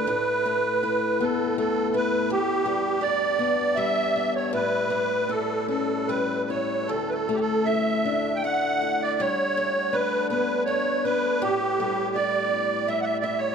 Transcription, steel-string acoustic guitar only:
\new Staff \with { instrumentName = "Steel-string acoustic guitar" } { \time 3/4 \key a \mixolydian \tempo 4 = 80 a,8 a8 e'8 b8 a8 e'8 | e,8 g8 d'8 b8 g8 d'8 | a,8 g8 e'8 cis'8 g8 e'8 | d,8 a8 e'8 d'8 a8 e'8 |
g8 a8 d'8 b8 a8 d'8 | a,8 g8 e'4 g8 e'8 | }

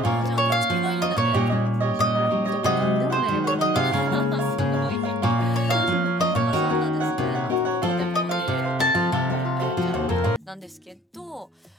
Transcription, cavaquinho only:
\new Staff \with { instrumentName = "Cavaquinho" } { \time 4/4 \key bes \minor \tempo 4 = 92 <f' bes' des'' f''>16 <bes' des''>16 r16 <bes' des'' f''>8 <bes' des'' f''>16 <f' bes' des'' f''>16 <bes' des'' f''>16 <ees' g' des'' ees''>16 <g' des'' ees''>16 r16 <g' des'' ees''>8 <g' des'' ees''>16 <ees' g' des'' ees''>16 <g' des'' ees''>16 | <ees' aes' c'' ges''>16 <aes' c'' ges''>16 r16 <aes' c'' ges''>8 <aes' c'' ges''>16 <ees' aes' c'' ges''>16 <aes' c'' ges''>16 <f' bes' des'' f''>16 <bes' des'' f''>16 r16 <bes' des'' f''>8 <bes' des'' f''>16 <f' bes' des'' f''>16 <bes' des'' f''>16 | <f' bes' des'' f''>16 <bes' des'' f''>16 r16 <bes' des'' f''>8 <bes' des'' f''>16 <f' bes' des'' f''>16 <bes' des'' f''>16 <ees' bes' des'' ges''>16 <bes' des'' ges''>16 r16 <bes' des'' ges''>8 <bes' des'' ges''>16 <ees' bes' des'' ges''>16 <bes' des'' ges''>16 | <f' a' c'' f''>16 <a' c'' f''>16 r16 <a' c'' f''>8 <a' c'' f''>16 <f' a' c'' f''>16 <a' c'' f''>16 <f' a' c'' f''>16 <a' c'' f''>16 r16 <a' c'' f''>8 <a' c'' f''>16 <f' a' c'' f''>16 <a' c'' f''>16 | }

